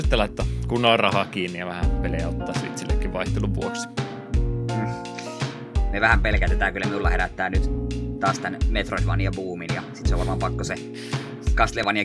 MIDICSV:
0, 0, Header, 1, 5, 480
1, 0, Start_track
1, 0, Tempo, 714286
1, 1230, Time_signature, 4, 2, 24, 8
1, 7954, End_track
2, 0, Start_track
2, 0, Title_t, "Nylon-string guitar"
2, 0, Program_c, 0, 24
2, 1222, Note_on_c, 0, 67, 105
2, 1228, Note_on_c, 0, 55, 84
2, 1586, Note_off_c, 0, 67, 0
2, 1589, Note_off_c, 0, 55, 0
2, 1610, Note_on_c, 0, 65, 69
2, 1616, Note_on_c, 0, 53, 59
2, 1928, Note_off_c, 0, 65, 0
2, 1931, Note_off_c, 0, 53, 0
2, 1945, Note_on_c, 0, 68, 86
2, 1950, Note_on_c, 0, 56, 60
2, 2163, Note_off_c, 0, 68, 0
2, 2166, Note_off_c, 0, 56, 0
2, 2430, Note_on_c, 0, 70, 80
2, 2435, Note_on_c, 0, 58, 65
2, 2559, Note_off_c, 0, 70, 0
2, 2562, Note_off_c, 0, 58, 0
2, 2667, Note_on_c, 0, 67, 78
2, 2672, Note_on_c, 0, 55, 56
2, 2884, Note_off_c, 0, 67, 0
2, 2887, Note_off_c, 0, 55, 0
2, 3148, Note_on_c, 0, 65, 102
2, 3153, Note_on_c, 0, 53, 87
2, 3509, Note_off_c, 0, 65, 0
2, 3512, Note_off_c, 0, 53, 0
2, 3533, Note_on_c, 0, 63, 74
2, 3538, Note_on_c, 0, 75, 55
2, 3849, Note_off_c, 0, 63, 0
2, 3852, Note_off_c, 0, 75, 0
2, 3869, Note_on_c, 0, 67, 83
2, 3875, Note_on_c, 0, 55, 60
2, 4085, Note_off_c, 0, 67, 0
2, 4089, Note_off_c, 0, 55, 0
2, 4359, Note_on_c, 0, 68, 89
2, 4364, Note_on_c, 0, 56, 67
2, 4484, Note_off_c, 0, 68, 0
2, 4487, Note_off_c, 0, 56, 0
2, 4590, Note_on_c, 0, 68, 82
2, 4596, Note_on_c, 0, 56, 64
2, 4806, Note_off_c, 0, 68, 0
2, 4809, Note_off_c, 0, 56, 0
2, 7954, End_track
3, 0, Start_track
3, 0, Title_t, "Tine electric piano"
3, 0, Program_c, 1, 4
3, 0, Control_c, 1, 64, 127
3, 0, Note_on_c, 1, 46, 63
3, 0, Note_on_c, 1, 58, 55
3, 0, Note_on_c, 1, 61, 60
3, 0, Note_on_c, 1, 65, 60
3, 0, Note_on_c, 1, 68, 67
3, 951, Note_off_c, 1, 46, 0
3, 957, Note_off_c, 1, 58, 0
3, 963, Note_off_c, 1, 61, 0
3, 968, Note_off_c, 1, 65, 0
3, 974, Note_off_c, 1, 68, 0
3, 1203, Note_on_c, 1, 46, 63
3, 1214, Note_on_c, 1, 58, 62
3, 1226, Note_on_c, 1, 60, 66
3, 1238, Control_c, 1, 64, 0
3, 1238, Note_on_c, 1, 61, 62
3, 1249, Note_on_c, 1, 70, 74
3, 1366, Control_c, 1, 64, 127
3, 2870, Note_off_c, 1, 46, 0
3, 2875, Note_off_c, 1, 58, 0
3, 2881, Note_off_c, 1, 60, 0
3, 2885, Note_on_c, 1, 46, 66
3, 2887, Note_off_c, 1, 61, 0
3, 2892, Note_off_c, 1, 70, 0
3, 2897, Note_on_c, 1, 58, 57
3, 2909, Note_on_c, 1, 61, 58
3, 2919, Control_c, 1, 64, 0
3, 2920, Note_on_c, 1, 65, 67
3, 2931, Note_on_c, 1, 70, 69
3, 3023, Control_c, 1, 64, 127
3, 4791, Note_off_c, 1, 46, 0
3, 4797, Note_off_c, 1, 58, 0
3, 4802, Note_off_c, 1, 61, 0
3, 4808, Note_off_c, 1, 65, 0
3, 4813, Note_off_c, 1, 70, 0
3, 5043, Note_on_c, 1, 46, 65
3, 5054, Note_on_c, 1, 58, 65
3, 5066, Note_on_c, 1, 60, 66
3, 5077, Note_on_c, 1, 61, 64
3, 5078, Control_c, 1, 64, 0
3, 5088, Note_on_c, 1, 68, 74
3, 5181, Control_c, 1, 64, 127
3, 6709, Note_off_c, 1, 46, 0
3, 6715, Note_off_c, 1, 58, 0
3, 6721, Note_off_c, 1, 60, 0
3, 6726, Note_on_c, 1, 46, 68
3, 6727, Note_off_c, 1, 61, 0
3, 6732, Note_off_c, 1, 68, 0
3, 6737, Note_on_c, 1, 58, 58
3, 6749, Note_on_c, 1, 61, 59
3, 6759, Control_c, 1, 64, 0
3, 6761, Note_on_c, 1, 65, 63
3, 6772, Note_on_c, 1, 68, 70
3, 6861, Control_c, 1, 64, 127
3, 7954, Note_off_c, 1, 46, 0
3, 7954, Note_off_c, 1, 58, 0
3, 7954, Note_off_c, 1, 61, 0
3, 7954, Note_off_c, 1, 65, 0
3, 7954, Note_off_c, 1, 68, 0
3, 7954, End_track
4, 0, Start_track
4, 0, Title_t, "Upright bass"
4, 0, Program_c, 2, 32
4, 273, Note_on_c, 2, 34, 100
4, 460, Note_off_c, 2, 34, 0
4, 1232, Note_on_c, 2, 34, 100
4, 1607, Note_off_c, 2, 34, 0
4, 2193, Note_on_c, 2, 32, 101
4, 2379, Note_off_c, 2, 32, 0
4, 2918, Note_on_c, 2, 34, 108
4, 3290, Note_off_c, 2, 34, 0
4, 4115, Note_on_c, 2, 34, 99
4, 4301, Note_off_c, 2, 34, 0
4, 5074, Note_on_c, 2, 34, 99
4, 5447, Note_off_c, 2, 34, 0
4, 6034, Note_on_c, 2, 32, 101
4, 6220, Note_off_c, 2, 32, 0
4, 6759, Note_on_c, 2, 34, 105
4, 7130, Note_off_c, 2, 34, 0
4, 7954, End_track
5, 0, Start_track
5, 0, Title_t, "Drums"
5, 26, Note_on_c, 9, 42, 77
5, 29, Note_on_c, 9, 36, 93
5, 93, Note_off_c, 9, 42, 0
5, 96, Note_off_c, 9, 36, 0
5, 269, Note_on_c, 9, 42, 93
5, 336, Note_off_c, 9, 42, 0
5, 509, Note_on_c, 9, 42, 78
5, 576, Note_off_c, 9, 42, 0
5, 749, Note_on_c, 9, 42, 86
5, 755, Note_on_c, 9, 38, 101
5, 757, Note_on_c, 9, 39, 82
5, 816, Note_off_c, 9, 42, 0
5, 822, Note_off_c, 9, 38, 0
5, 824, Note_off_c, 9, 39, 0
5, 994, Note_on_c, 9, 42, 77
5, 1062, Note_off_c, 9, 42, 0
5, 1230, Note_on_c, 9, 36, 111
5, 1232, Note_on_c, 9, 42, 101
5, 1297, Note_off_c, 9, 36, 0
5, 1299, Note_off_c, 9, 42, 0
5, 1474, Note_on_c, 9, 42, 83
5, 1541, Note_off_c, 9, 42, 0
5, 1708, Note_on_c, 9, 42, 95
5, 1720, Note_on_c, 9, 38, 119
5, 1721, Note_on_c, 9, 39, 95
5, 1776, Note_off_c, 9, 42, 0
5, 1787, Note_off_c, 9, 38, 0
5, 1788, Note_off_c, 9, 39, 0
5, 1946, Note_on_c, 9, 42, 83
5, 1949, Note_on_c, 9, 36, 96
5, 2013, Note_off_c, 9, 42, 0
5, 2016, Note_off_c, 9, 36, 0
5, 2190, Note_on_c, 9, 42, 92
5, 2257, Note_off_c, 9, 42, 0
5, 2430, Note_on_c, 9, 42, 84
5, 2497, Note_off_c, 9, 42, 0
5, 2670, Note_on_c, 9, 42, 88
5, 2676, Note_on_c, 9, 38, 107
5, 2678, Note_on_c, 9, 39, 85
5, 2737, Note_off_c, 9, 42, 0
5, 2743, Note_off_c, 9, 38, 0
5, 2745, Note_off_c, 9, 39, 0
5, 2915, Note_on_c, 9, 42, 82
5, 2916, Note_on_c, 9, 36, 103
5, 2982, Note_off_c, 9, 42, 0
5, 2983, Note_off_c, 9, 36, 0
5, 3152, Note_on_c, 9, 42, 102
5, 3219, Note_off_c, 9, 42, 0
5, 3395, Note_on_c, 9, 42, 81
5, 3462, Note_off_c, 9, 42, 0
5, 3629, Note_on_c, 9, 42, 95
5, 3640, Note_on_c, 9, 38, 123
5, 3642, Note_on_c, 9, 39, 96
5, 3696, Note_off_c, 9, 42, 0
5, 3707, Note_off_c, 9, 38, 0
5, 3709, Note_off_c, 9, 39, 0
5, 3866, Note_on_c, 9, 42, 82
5, 3869, Note_on_c, 9, 36, 96
5, 3934, Note_off_c, 9, 42, 0
5, 3937, Note_off_c, 9, 36, 0
5, 4110, Note_on_c, 9, 42, 92
5, 4113, Note_on_c, 9, 36, 104
5, 4177, Note_off_c, 9, 42, 0
5, 4180, Note_off_c, 9, 36, 0
5, 4252, Note_on_c, 9, 36, 93
5, 4319, Note_off_c, 9, 36, 0
5, 4350, Note_on_c, 9, 36, 95
5, 4350, Note_on_c, 9, 42, 88
5, 4417, Note_off_c, 9, 42, 0
5, 4418, Note_off_c, 9, 36, 0
5, 4590, Note_on_c, 9, 42, 85
5, 4596, Note_on_c, 9, 38, 106
5, 4598, Note_on_c, 9, 39, 82
5, 4657, Note_off_c, 9, 42, 0
5, 4664, Note_off_c, 9, 38, 0
5, 4665, Note_off_c, 9, 39, 0
5, 4736, Note_on_c, 9, 36, 101
5, 4803, Note_off_c, 9, 36, 0
5, 4836, Note_on_c, 9, 42, 80
5, 4903, Note_off_c, 9, 42, 0
5, 5071, Note_on_c, 9, 36, 113
5, 5073, Note_on_c, 9, 42, 101
5, 5139, Note_off_c, 9, 36, 0
5, 5140, Note_off_c, 9, 42, 0
5, 5314, Note_on_c, 9, 42, 79
5, 5382, Note_off_c, 9, 42, 0
5, 5549, Note_on_c, 9, 42, 97
5, 5561, Note_on_c, 9, 38, 119
5, 5562, Note_on_c, 9, 39, 95
5, 5617, Note_off_c, 9, 42, 0
5, 5628, Note_off_c, 9, 38, 0
5, 5630, Note_off_c, 9, 39, 0
5, 5787, Note_on_c, 9, 42, 82
5, 5790, Note_on_c, 9, 36, 95
5, 5854, Note_off_c, 9, 42, 0
5, 5857, Note_off_c, 9, 36, 0
5, 6031, Note_on_c, 9, 42, 98
5, 6098, Note_off_c, 9, 42, 0
5, 6270, Note_on_c, 9, 42, 86
5, 6338, Note_off_c, 9, 42, 0
5, 6511, Note_on_c, 9, 42, 90
5, 6517, Note_on_c, 9, 38, 109
5, 6519, Note_on_c, 9, 39, 83
5, 6578, Note_off_c, 9, 42, 0
5, 6584, Note_off_c, 9, 38, 0
5, 6586, Note_off_c, 9, 39, 0
5, 6755, Note_on_c, 9, 42, 82
5, 6757, Note_on_c, 9, 36, 105
5, 6823, Note_off_c, 9, 42, 0
5, 6824, Note_off_c, 9, 36, 0
5, 6992, Note_on_c, 9, 42, 102
5, 7060, Note_off_c, 9, 42, 0
5, 7235, Note_on_c, 9, 42, 79
5, 7302, Note_off_c, 9, 42, 0
5, 7469, Note_on_c, 9, 42, 93
5, 7480, Note_on_c, 9, 38, 117
5, 7482, Note_on_c, 9, 39, 94
5, 7536, Note_off_c, 9, 42, 0
5, 7548, Note_off_c, 9, 38, 0
5, 7549, Note_off_c, 9, 39, 0
5, 7706, Note_on_c, 9, 42, 83
5, 7709, Note_on_c, 9, 36, 97
5, 7773, Note_off_c, 9, 42, 0
5, 7776, Note_off_c, 9, 36, 0
5, 7954, End_track
0, 0, End_of_file